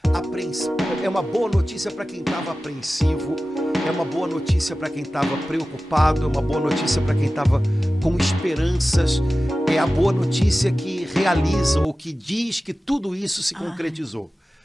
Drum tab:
HH |xxxxxxxxxxxxxxxx|xxxxxxxxxxxxxxxx|xxxxxxxxxxxxxxxx|xxxxxxxxxxxxxxxx|
SD |----o-------o---|----o-------o---|----o-------o---|----o-------o---|
BD |o-------o-------|o-------o-------|o-------o-------|o-------o-------|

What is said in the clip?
é uma boa notícia para quem estava apreensivo, é uma boa notícia para quem estava preocupado, é uma boa notícia para quem estava com esperanças, é a boa notícia que realiza ou que diz que tudo isso se concretizou.